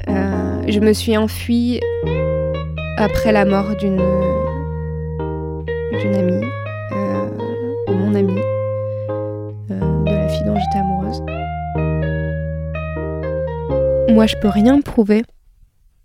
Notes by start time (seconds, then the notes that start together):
0.08 F2 C4 D#4 F4 G#4 D#5
0.32 C4 D#4 F4 G#4 D#5
1.82 A#4
2.03 D#2 D#3 D#4 G4 G#4 C5
2.09 A#4
2.54 C#5
2.78 D#5
3.01 C5
3.25 D#4 F#4 A#4
3.30 G4
3.50 C#5
3.97 D#2 D#3 D#4 G4 A#4 C5
4.22 C5
4.47 A#4
5.19 D#4 G4 A#4
5.68 A#4
5.93 G#2 D#4 G#4 C5
6.42 C#5
6.66 D#5
6.92 C5
7.14 D#4 G#4 C5
7.39 A#4
7.87 G#2 D#4 G#4 C5
8.28 B4
8.37 C5
9.09 D#4 G#4 C5
9.81 D#2 D#3 D#4 G4 A#4
10.07 D#5
10.56 G5
11.02 D#4 G4 C5
11.28 F5
11.75 D#2 D#3 D#4 G4 A#4 D#5
12.02 C#5
12.75 D#5
12.96 D#4 F4 A#4
13.02 G4
13.23 C5
13.47 A#4
13.69 C#2 C#3 C#4 F4 G#4 C5
14.20 C#5
14.44 F5